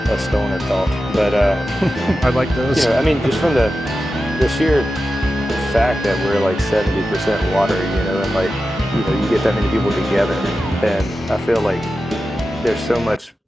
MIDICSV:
0, 0, Header, 1, 6, 480
1, 0, Start_track
1, 0, Tempo, 545951
1, 43, Time_signature, 4, 2, 24, 8
1, 6764, Tempo, 552995
1, 11512, End_track
2, 0, Start_track
2, 0, Title_t, "Lead electric guitar"
2, 0, Program_c, 0, 29
2, 0, Note_on_c, 0, 79, 101
2, 259, Note_off_c, 0, 79, 0
2, 297, Note_on_c, 0, 79, 89
2, 514, Note_off_c, 0, 79, 0
2, 533, Note_on_c, 0, 75, 94
2, 751, Note_off_c, 0, 75, 0
2, 769, Note_on_c, 0, 75, 94
2, 1211, Note_off_c, 0, 75, 0
2, 1251, Note_on_c, 0, 79, 84
2, 1473, Note_off_c, 0, 79, 0
2, 1484, Note_on_c, 0, 79, 98
2, 1705, Note_off_c, 0, 79, 0
2, 1713, Note_on_c, 0, 81, 93
2, 1964, Note_off_c, 0, 81, 0
2, 1967, Note_on_c, 0, 79, 92
2, 2031, Note_off_c, 0, 79, 0
2, 2210, Note_on_c, 0, 79, 95
2, 2673, Note_on_c, 0, 76, 93
2, 2698, Note_off_c, 0, 79, 0
2, 2738, Note_off_c, 0, 76, 0
2, 2914, Note_on_c, 0, 79, 91
2, 3395, Note_off_c, 0, 79, 0
2, 3399, Note_on_c, 0, 81, 95
2, 3622, Note_off_c, 0, 81, 0
2, 3633, Note_on_c, 0, 80, 110
2, 4357, Note_off_c, 0, 80, 0
2, 4368, Note_on_c, 0, 80, 99
2, 4810, Note_off_c, 0, 80, 0
2, 4836, Note_on_c, 0, 80, 98
2, 5060, Note_off_c, 0, 80, 0
2, 5083, Note_on_c, 0, 80, 99
2, 5528, Note_off_c, 0, 80, 0
2, 5564, Note_on_c, 0, 83, 102
2, 5628, Note_off_c, 0, 83, 0
2, 5787, Note_on_c, 0, 81, 110
2, 6024, Note_off_c, 0, 81, 0
2, 6034, Note_on_c, 0, 81, 96
2, 6261, Note_off_c, 0, 81, 0
2, 6276, Note_on_c, 0, 79, 98
2, 6513, Note_off_c, 0, 79, 0
2, 6516, Note_on_c, 0, 79, 106
2, 6613, Note_off_c, 0, 79, 0
2, 6613, Note_on_c, 0, 78, 106
2, 7478, Note_on_c, 0, 76, 92
2, 7504, Note_off_c, 0, 78, 0
2, 7715, Note_off_c, 0, 76, 0
2, 7719, Note_on_c, 0, 75, 85
2, 9360, Note_off_c, 0, 75, 0
2, 10123, Note_on_c, 0, 67, 81
2, 10247, Note_off_c, 0, 67, 0
2, 10247, Note_on_c, 0, 69, 72
2, 10475, Note_off_c, 0, 69, 0
2, 10483, Note_on_c, 0, 67, 74
2, 10831, Note_off_c, 0, 67, 0
2, 10839, Note_on_c, 0, 64, 77
2, 11512, Note_off_c, 0, 64, 0
2, 11512, End_track
3, 0, Start_track
3, 0, Title_t, "Clean electric guitar"
3, 0, Program_c, 1, 27
3, 9626, Note_on_c, 1, 40, 61
3, 9873, Note_on_c, 1, 55, 57
3, 10108, Note_on_c, 1, 52, 66
3, 10341, Note_off_c, 1, 55, 0
3, 10351, Note_on_c, 1, 55, 67
3, 10603, Note_on_c, 1, 59, 63
3, 10835, Note_off_c, 1, 40, 0
3, 10836, Note_on_c, 1, 64, 62
3, 11070, Note_off_c, 1, 59, 0
3, 11081, Note_on_c, 1, 59, 65
3, 11312, Note_off_c, 1, 52, 0
3, 11316, Note_on_c, 1, 52, 67
3, 11512, Note_off_c, 1, 52, 0
3, 11512, Note_off_c, 1, 55, 0
3, 11512, Note_off_c, 1, 59, 0
3, 11512, Note_off_c, 1, 64, 0
3, 11512, End_track
4, 0, Start_track
4, 0, Title_t, "Overdriven electric guitar"
4, 0, Program_c, 2, 29
4, 51, Note_on_c, 2, 48, 92
4, 54, Note_on_c, 2, 55, 86
4, 59, Note_on_c, 2, 60, 100
4, 523, Note_off_c, 2, 48, 0
4, 534, Note_on_c, 2, 48, 74
4, 535, Note_off_c, 2, 60, 0
4, 537, Note_off_c, 2, 55, 0
4, 540, Note_on_c, 2, 55, 90
4, 545, Note_on_c, 2, 60, 88
4, 753, Note_off_c, 2, 48, 0
4, 763, Note_on_c, 2, 48, 81
4, 766, Note_off_c, 2, 55, 0
4, 767, Note_off_c, 2, 60, 0
4, 770, Note_on_c, 2, 55, 80
4, 777, Note_on_c, 2, 60, 101
4, 995, Note_off_c, 2, 48, 0
4, 998, Note_off_c, 2, 55, 0
4, 1004, Note_off_c, 2, 60, 0
4, 1006, Note_on_c, 2, 48, 101
4, 1009, Note_on_c, 2, 55, 110
4, 1015, Note_on_c, 2, 60, 110
4, 1462, Note_off_c, 2, 48, 0
4, 1471, Note_off_c, 2, 60, 0
4, 1472, Note_off_c, 2, 55, 0
4, 1473, Note_on_c, 2, 48, 97
4, 1481, Note_on_c, 2, 60, 98
4, 1482, Note_on_c, 2, 55, 94
4, 1703, Note_off_c, 2, 48, 0
4, 1708, Note_off_c, 2, 55, 0
4, 1711, Note_off_c, 2, 60, 0
4, 1714, Note_on_c, 2, 48, 76
4, 1719, Note_on_c, 2, 55, 83
4, 1721, Note_on_c, 2, 60, 93
4, 1943, Note_off_c, 2, 48, 0
4, 1945, Note_off_c, 2, 55, 0
4, 1946, Note_off_c, 2, 60, 0
4, 1952, Note_on_c, 2, 40, 81
4, 1957, Note_on_c, 2, 47, 87
4, 1962, Note_on_c, 2, 52, 92
4, 2422, Note_off_c, 2, 40, 0
4, 2426, Note_off_c, 2, 47, 0
4, 2433, Note_on_c, 2, 40, 78
4, 2436, Note_on_c, 2, 47, 71
4, 2439, Note_off_c, 2, 52, 0
4, 2442, Note_on_c, 2, 52, 87
4, 2666, Note_off_c, 2, 40, 0
4, 2675, Note_off_c, 2, 47, 0
4, 2676, Note_on_c, 2, 40, 73
4, 2686, Note_off_c, 2, 52, 0
4, 2686, Note_on_c, 2, 47, 85
4, 2689, Note_on_c, 2, 52, 83
4, 2905, Note_off_c, 2, 40, 0
4, 2910, Note_off_c, 2, 47, 0
4, 2916, Note_on_c, 2, 40, 96
4, 2919, Note_off_c, 2, 52, 0
4, 2921, Note_on_c, 2, 47, 109
4, 2923, Note_on_c, 2, 52, 107
4, 3390, Note_off_c, 2, 40, 0
4, 3394, Note_off_c, 2, 47, 0
4, 3400, Note_on_c, 2, 40, 93
4, 3404, Note_on_c, 2, 47, 100
4, 3406, Note_off_c, 2, 52, 0
4, 3409, Note_on_c, 2, 52, 97
4, 3630, Note_off_c, 2, 40, 0
4, 3638, Note_off_c, 2, 47, 0
4, 3641, Note_on_c, 2, 40, 82
4, 3647, Note_off_c, 2, 52, 0
4, 3649, Note_on_c, 2, 47, 87
4, 3651, Note_on_c, 2, 52, 77
4, 3865, Note_off_c, 2, 40, 0
4, 3869, Note_off_c, 2, 47, 0
4, 3877, Note_off_c, 2, 52, 0
4, 3877, Note_on_c, 2, 49, 84
4, 3881, Note_on_c, 2, 56, 98
4, 3886, Note_on_c, 2, 61, 94
4, 4347, Note_off_c, 2, 49, 0
4, 4353, Note_off_c, 2, 56, 0
4, 4357, Note_on_c, 2, 49, 73
4, 4364, Note_on_c, 2, 56, 83
4, 4367, Note_off_c, 2, 61, 0
4, 4370, Note_on_c, 2, 61, 90
4, 4586, Note_off_c, 2, 49, 0
4, 4591, Note_off_c, 2, 56, 0
4, 4596, Note_on_c, 2, 49, 77
4, 4601, Note_on_c, 2, 56, 92
4, 4602, Note_off_c, 2, 61, 0
4, 4606, Note_on_c, 2, 61, 103
4, 4825, Note_off_c, 2, 49, 0
4, 4831, Note_off_c, 2, 56, 0
4, 4836, Note_off_c, 2, 61, 0
4, 4836, Note_on_c, 2, 49, 91
4, 4841, Note_on_c, 2, 56, 114
4, 4847, Note_on_c, 2, 61, 105
4, 5295, Note_off_c, 2, 49, 0
4, 5301, Note_off_c, 2, 56, 0
4, 5302, Note_off_c, 2, 61, 0
4, 5306, Note_on_c, 2, 49, 87
4, 5311, Note_on_c, 2, 56, 101
4, 5312, Note_on_c, 2, 61, 104
4, 5534, Note_off_c, 2, 49, 0
4, 5545, Note_off_c, 2, 56, 0
4, 5545, Note_on_c, 2, 49, 82
4, 5546, Note_off_c, 2, 61, 0
4, 5555, Note_on_c, 2, 56, 87
4, 5557, Note_on_c, 2, 61, 90
4, 5778, Note_off_c, 2, 49, 0
4, 5783, Note_off_c, 2, 56, 0
4, 5784, Note_off_c, 2, 61, 0
4, 5793, Note_on_c, 2, 45, 97
4, 5798, Note_on_c, 2, 52, 101
4, 5803, Note_on_c, 2, 57, 109
4, 6264, Note_off_c, 2, 45, 0
4, 6267, Note_off_c, 2, 52, 0
4, 6269, Note_off_c, 2, 57, 0
4, 6274, Note_on_c, 2, 45, 74
4, 6277, Note_on_c, 2, 52, 80
4, 6280, Note_on_c, 2, 57, 92
4, 6508, Note_off_c, 2, 45, 0
4, 6513, Note_off_c, 2, 52, 0
4, 6517, Note_off_c, 2, 57, 0
4, 6518, Note_on_c, 2, 45, 85
4, 6524, Note_on_c, 2, 52, 79
4, 6528, Note_on_c, 2, 57, 91
4, 6747, Note_off_c, 2, 45, 0
4, 6752, Note_off_c, 2, 52, 0
4, 6755, Note_off_c, 2, 57, 0
4, 6758, Note_on_c, 2, 45, 101
4, 6762, Note_on_c, 2, 52, 100
4, 6766, Note_on_c, 2, 57, 115
4, 7223, Note_off_c, 2, 45, 0
4, 7229, Note_off_c, 2, 52, 0
4, 7234, Note_off_c, 2, 57, 0
4, 7234, Note_on_c, 2, 45, 97
4, 7239, Note_on_c, 2, 52, 107
4, 7245, Note_on_c, 2, 57, 106
4, 7466, Note_off_c, 2, 45, 0
4, 7470, Note_off_c, 2, 52, 0
4, 7476, Note_off_c, 2, 57, 0
4, 7476, Note_on_c, 2, 45, 77
4, 7481, Note_on_c, 2, 52, 85
4, 7487, Note_on_c, 2, 57, 81
4, 7702, Note_off_c, 2, 45, 0
4, 7704, Note_off_c, 2, 52, 0
4, 7707, Note_off_c, 2, 57, 0
4, 7716, Note_on_c, 2, 48, 85
4, 7721, Note_on_c, 2, 55, 98
4, 7724, Note_on_c, 2, 60, 98
4, 8188, Note_off_c, 2, 48, 0
4, 8192, Note_off_c, 2, 55, 0
4, 8194, Note_off_c, 2, 60, 0
4, 8198, Note_on_c, 2, 48, 77
4, 8202, Note_on_c, 2, 55, 83
4, 8204, Note_on_c, 2, 60, 90
4, 8423, Note_off_c, 2, 48, 0
4, 8431, Note_off_c, 2, 55, 0
4, 8434, Note_off_c, 2, 60, 0
4, 8434, Note_on_c, 2, 48, 84
4, 8442, Note_on_c, 2, 55, 85
4, 8444, Note_on_c, 2, 60, 93
4, 8669, Note_off_c, 2, 48, 0
4, 8674, Note_off_c, 2, 55, 0
4, 8679, Note_on_c, 2, 48, 100
4, 8680, Note_off_c, 2, 60, 0
4, 8684, Note_on_c, 2, 55, 109
4, 8690, Note_on_c, 2, 60, 118
4, 9142, Note_off_c, 2, 48, 0
4, 9150, Note_off_c, 2, 55, 0
4, 9153, Note_on_c, 2, 48, 87
4, 9154, Note_off_c, 2, 60, 0
4, 9161, Note_on_c, 2, 55, 98
4, 9164, Note_on_c, 2, 60, 108
4, 9388, Note_off_c, 2, 48, 0
4, 9391, Note_off_c, 2, 55, 0
4, 9394, Note_off_c, 2, 60, 0
4, 9398, Note_on_c, 2, 48, 72
4, 9402, Note_on_c, 2, 55, 74
4, 9405, Note_on_c, 2, 60, 87
4, 9622, Note_off_c, 2, 48, 0
4, 9624, Note_off_c, 2, 55, 0
4, 9625, Note_off_c, 2, 60, 0
4, 9629, Note_on_c, 2, 40, 79
4, 9639, Note_on_c, 2, 47, 85
4, 9643, Note_on_c, 2, 52, 95
4, 9858, Note_off_c, 2, 40, 0
4, 9864, Note_off_c, 2, 47, 0
4, 9869, Note_on_c, 2, 40, 73
4, 9875, Note_on_c, 2, 47, 83
4, 9879, Note_off_c, 2, 52, 0
4, 9882, Note_on_c, 2, 52, 79
4, 10101, Note_off_c, 2, 40, 0
4, 10106, Note_off_c, 2, 47, 0
4, 10112, Note_on_c, 2, 40, 86
4, 10116, Note_on_c, 2, 47, 82
4, 10118, Note_off_c, 2, 52, 0
4, 10122, Note_on_c, 2, 52, 81
4, 10350, Note_off_c, 2, 40, 0
4, 10357, Note_off_c, 2, 47, 0
4, 10360, Note_on_c, 2, 40, 69
4, 10368, Note_on_c, 2, 47, 81
4, 10371, Note_off_c, 2, 52, 0
4, 10375, Note_on_c, 2, 52, 89
4, 10582, Note_off_c, 2, 40, 0
4, 10589, Note_off_c, 2, 47, 0
4, 10593, Note_on_c, 2, 40, 80
4, 10599, Note_on_c, 2, 47, 92
4, 10602, Note_off_c, 2, 52, 0
4, 10605, Note_on_c, 2, 52, 103
4, 10823, Note_off_c, 2, 40, 0
4, 10829, Note_off_c, 2, 47, 0
4, 10833, Note_on_c, 2, 40, 70
4, 10839, Note_on_c, 2, 47, 76
4, 10841, Note_off_c, 2, 52, 0
4, 10844, Note_on_c, 2, 52, 95
4, 11074, Note_off_c, 2, 40, 0
4, 11078, Note_off_c, 2, 47, 0
4, 11085, Note_on_c, 2, 40, 82
4, 11089, Note_on_c, 2, 47, 111
4, 11090, Note_off_c, 2, 52, 0
4, 11094, Note_on_c, 2, 52, 106
4, 11317, Note_off_c, 2, 40, 0
4, 11321, Note_off_c, 2, 47, 0
4, 11327, Note_on_c, 2, 40, 67
4, 11332, Note_on_c, 2, 47, 74
4, 11335, Note_off_c, 2, 52, 0
4, 11338, Note_on_c, 2, 52, 75
4, 11512, Note_off_c, 2, 40, 0
4, 11512, Note_off_c, 2, 47, 0
4, 11512, Note_off_c, 2, 52, 0
4, 11512, End_track
5, 0, Start_track
5, 0, Title_t, "Picked electric bass"
5, 0, Program_c, 3, 34
5, 49, Note_on_c, 3, 36, 88
5, 215, Note_off_c, 3, 36, 0
5, 285, Note_on_c, 3, 36, 94
5, 452, Note_off_c, 3, 36, 0
5, 533, Note_on_c, 3, 36, 97
5, 697, Note_off_c, 3, 36, 0
5, 762, Note_on_c, 3, 36, 81
5, 930, Note_off_c, 3, 36, 0
5, 1004, Note_on_c, 3, 36, 91
5, 1171, Note_off_c, 3, 36, 0
5, 1241, Note_on_c, 3, 36, 80
5, 1408, Note_off_c, 3, 36, 0
5, 1486, Note_on_c, 3, 34, 90
5, 1652, Note_off_c, 3, 34, 0
5, 1723, Note_on_c, 3, 41, 81
5, 1890, Note_off_c, 3, 41, 0
5, 1957, Note_on_c, 3, 28, 91
5, 2126, Note_off_c, 3, 28, 0
5, 2198, Note_on_c, 3, 28, 84
5, 2366, Note_off_c, 3, 28, 0
5, 2444, Note_on_c, 3, 28, 90
5, 2610, Note_off_c, 3, 28, 0
5, 2679, Note_on_c, 3, 28, 88
5, 2847, Note_off_c, 3, 28, 0
5, 2916, Note_on_c, 3, 28, 88
5, 3252, Note_off_c, 3, 28, 0
5, 3389, Note_on_c, 3, 38, 92
5, 3560, Note_off_c, 3, 38, 0
5, 3632, Note_on_c, 3, 38, 91
5, 3801, Note_off_c, 3, 38, 0
5, 3883, Note_on_c, 3, 37, 87
5, 4049, Note_off_c, 3, 37, 0
5, 4120, Note_on_c, 3, 37, 95
5, 4287, Note_off_c, 3, 37, 0
5, 4360, Note_on_c, 3, 37, 89
5, 4527, Note_off_c, 3, 37, 0
5, 4597, Note_on_c, 3, 37, 82
5, 4765, Note_off_c, 3, 37, 0
5, 4839, Note_on_c, 3, 37, 94
5, 5007, Note_off_c, 3, 37, 0
5, 5078, Note_on_c, 3, 37, 87
5, 5246, Note_off_c, 3, 37, 0
5, 5311, Note_on_c, 3, 35, 91
5, 5481, Note_off_c, 3, 35, 0
5, 5556, Note_on_c, 3, 42, 90
5, 5725, Note_off_c, 3, 42, 0
5, 5795, Note_on_c, 3, 33, 90
5, 5965, Note_off_c, 3, 33, 0
5, 6037, Note_on_c, 3, 33, 94
5, 6206, Note_off_c, 3, 33, 0
5, 6280, Note_on_c, 3, 33, 96
5, 6449, Note_off_c, 3, 33, 0
5, 6524, Note_on_c, 3, 33, 93
5, 6692, Note_off_c, 3, 33, 0
5, 6760, Note_on_c, 3, 33, 102
5, 7094, Note_off_c, 3, 33, 0
5, 7235, Note_on_c, 3, 31, 97
5, 7403, Note_off_c, 3, 31, 0
5, 7483, Note_on_c, 3, 37, 85
5, 7648, Note_off_c, 3, 37, 0
5, 7722, Note_on_c, 3, 36, 92
5, 7887, Note_off_c, 3, 36, 0
5, 7957, Note_on_c, 3, 36, 92
5, 8124, Note_off_c, 3, 36, 0
5, 8204, Note_on_c, 3, 36, 91
5, 8368, Note_off_c, 3, 36, 0
5, 8437, Note_on_c, 3, 36, 84
5, 8603, Note_off_c, 3, 36, 0
5, 8675, Note_on_c, 3, 36, 99
5, 8842, Note_off_c, 3, 36, 0
5, 8913, Note_on_c, 3, 36, 85
5, 9081, Note_off_c, 3, 36, 0
5, 9156, Note_on_c, 3, 34, 88
5, 9323, Note_off_c, 3, 34, 0
5, 9393, Note_on_c, 3, 41, 80
5, 9633, Note_on_c, 3, 28, 81
5, 9646, Note_off_c, 3, 41, 0
5, 9844, Note_off_c, 3, 28, 0
5, 9876, Note_on_c, 3, 28, 80
5, 10086, Note_off_c, 3, 28, 0
5, 10111, Note_on_c, 3, 28, 89
5, 10324, Note_off_c, 3, 28, 0
5, 10350, Note_on_c, 3, 28, 78
5, 10564, Note_off_c, 3, 28, 0
5, 10596, Note_on_c, 3, 38, 87
5, 11019, Note_off_c, 3, 38, 0
5, 11073, Note_on_c, 3, 38, 88
5, 11288, Note_off_c, 3, 38, 0
5, 11326, Note_on_c, 3, 28, 77
5, 11512, Note_off_c, 3, 28, 0
5, 11512, End_track
6, 0, Start_track
6, 0, Title_t, "Drums"
6, 49, Note_on_c, 9, 36, 106
6, 49, Note_on_c, 9, 49, 58
6, 137, Note_off_c, 9, 36, 0
6, 137, Note_off_c, 9, 49, 0
6, 177, Note_on_c, 9, 38, 30
6, 265, Note_off_c, 9, 38, 0
6, 286, Note_on_c, 9, 36, 92
6, 374, Note_off_c, 9, 36, 0
6, 526, Note_on_c, 9, 49, 58
6, 614, Note_off_c, 9, 49, 0
6, 764, Note_on_c, 9, 36, 85
6, 852, Note_off_c, 9, 36, 0
6, 1003, Note_on_c, 9, 49, 57
6, 1005, Note_on_c, 9, 38, 114
6, 1091, Note_off_c, 9, 49, 0
6, 1093, Note_off_c, 9, 38, 0
6, 1241, Note_on_c, 9, 36, 90
6, 1329, Note_off_c, 9, 36, 0
6, 1476, Note_on_c, 9, 49, 59
6, 1564, Note_off_c, 9, 49, 0
6, 1722, Note_on_c, 9, 38, 65
6, 1810, Note_off_c, 9, 38, 0
6, 1838, Note_on_c, 9, 43, 94
6, 1926, Note_off_c, 9, 43, 0
6, 1952, Note_on_c, 9, 49, 61
6, 1959, Note_on_c, 9, 36, 116
6, 2040, Note_off_c, 9, 49, 0
6, 2047, Note_off_c, 9, 36, 0
6, 2199, Note_on_c, 9, 36, 89
6, 2287, Note_off_c, 9, 36, 0
6, 2435, Note_on_c, 9, 49, 62
6, 2523, Note_off_c, 9, 49, 0
6, 2681, Note_on_c, 9, 36, 84
6, 2769, Note_off_c, 9, 36, 0
6, 2917, Note_on_c, 9, 49, 59
6, 2920, Note_on_c, 9, 38, 111
6, 3005, Note_off_c, 9, 49, 0
6, 3008, Note_off_c, 9, 38, 0
6, 3160, Note_on_c, 9, 36, 93
6, 3248, Note_off_c, 9, 36, 0
6, 3401, Note_on_c, 9, 49, 61
6, 3489, Note_off_c, 9, 49, 0
6, 3881, Note_on_c, 9, 36, 112
6, 3882, Note_on_c, 9, 49, 66
6, 3969, Note_off_c, 9, 36, 0
6, 3970, Note_off_c, 9, 49, 0
6, 4120, Note_on_c, 9, 36, 89
6, 4208, Note_off_c, 9, 36, 0
6, 4357, Note_on_c, 9, 49, 65
6, 4445, Note_off_c, 9, 49, 0
6, 4597, Note_on_c, 9, 36, 82
6, 4685, Note_off_c, 9, 36, 0
6, 4831, Note_on_c, 9, 49, 57
6, 4833, Note_on_c, 9, 38, 106
6, 4919, Note_off_c, 9, 49, 0
6, 4921, Note_off_c, 9, 38, 0
6, 5077, Note_on_c, 9, 36, 93
6, 5165, Note_off_c, 9, 36, 0
6, 5312, Note_on_c, 9, 49, 63
6, 5400, Note_off_c, 9, 49, 0
6, 5796, Note_on_c, 9, 49, 62
6, 5797, Note_on_c, 9, 36, 102
6, 5883, Note_off_c, 9, 49, 0
6, 5885, Note_off_c, 9, 36, 0
6, 5921, Note_on_c, 9, 38, 33
6, 6009, Note_off_c, 9, 38, 0
6, 6039, Note_on_c, 9, 36, 101
6, 6127, Note_off_c, 9, 36, 0
6, 6283, Note_on_c, 9, 49, 62
6, 6371, Note_off_c, 9, 49, 0
6, 6521, Note_on_c, 9, 36, 82
6, 6609, Note_off_c, 9, 36, 0
6, 6760, Note_on_c, 9, 49, 63
6, 6762, Note_on_c, 9, 38, 113
6, 6846, Note_off_c, 9, 49, 0
6, 6849, Note_off_c, 9, 38, 0
6, 7002, Note_on_c, 9, 36, 92
6, 7089, Note_off_c, 9, 36, 0
6, 7238, Note_on_c, 9, 49, 67
6, 7325, Note_off_c, 9, 49, 0
6, 7721, Note_on_c, 9, 36, 105
6, 7807, Note_off_c, 9, 36, 0
6, 7840, Note_on_c, 9, 48, 64
6, 7926, Note_off_c, 9, 48, 0
6, 7962, Note_on_c, 9, 48, 79
6, 8049, Note_off_c, 9, 48, 0
6, 8083, Note_on_c, 9, 38, 63
6, 8169, Note_off_c, 9, 38, 0
6, 8198, Note_on_c, 9, 38, 76
6, 8285, Note_off_c, 9, 38, 0
6, 8316, Note_on_c, 9, 47, 70
6, 8403, Note_off_c, 9, 47, 0
6, 8436, Note_on_c, 9, 36, 79
6, 8523, Note_off_c, 9, 36, 0
6, 8549, Note_on_c, 9, 47, 75
6, 8635, Note_off_c, 9, 47, 0
6, 8677, Note_on_c, 9, 38, 84
6, 8763, Note_off_c, 9, 38, 0
6, 8794, Note_on_c, 9, 38, 79
6, 8881, Note_off_c, 9, 38, 0
6, 8911, Note_on_c, 9, 38, 94
6, 8998, Note_off_c, 9, 38, 0
6, 9027, Note_on_c, 9, 38, 80
6, 9114, Note_off_c, 9, 38, 0
6, 9146, Note_on_c, 9, 38, 101
6, 9233, Note_off_c, 9, 38, 0
6, 9272, Note_on_c, 9, 43, 92
6, 9359, Note_off_c, 9, 43, 0
6, 9388, Note_on_c, 9, 43, 112
6, 9475, Note_off_c, 9, 43, 0
6, 9511, Note_on_c, 9, 38, 91
6, 9598, Note_off_c, 9, 38, 0
6, 9633, Note_on_c, 9, 57, 100
6, 9635, Note_on_c, 9, 36, 105
6, 9720, Note_off_c, 9, 57, 0
6, 9722, Note_off_c, 9, 36, 0
6, 9874, Note_on_c, 9, 51, 64
6, 9961, Note_off_c, 9, 51, 0
6, 10116, Note_on_c, 9, 51, 79
6, 10203, Note_off_c, 9, 51, 0
6, 10355, Note_on_c, 9, 51, 63
6, 10442, Note_off_c, 9, 51, 0
6, 10598, Note_on_c, 9, 51, 84
6, 10601, Note_on_c, 9, 38, 107
6, 10685, Note_off_c, 9, 51, 0
6, 10687, Note_off_c, 9, 38, 0
6, 10841, Note_on_c, 9, 36, 86
6, 10842, Note_on_c, 9, 51, 70
6, 10928, Note_off_c, 9, 36, 0
6, 10929, Note_off_c, 9, 51, 0
6, 10967, Note_on_c, 9, 38, 31
6, 11053, Note_off_c, 9, 38, 0
6, 11081, Note_on_c, 9, 51, 91
6, 11168, Note_off_c, 9, 51, 0
6, 11330, Note_on_c, 9, 51, 72
6, 11416, Note_off_c, 9, 51, 0
6, 11512, End_track
0, 0, End_of_file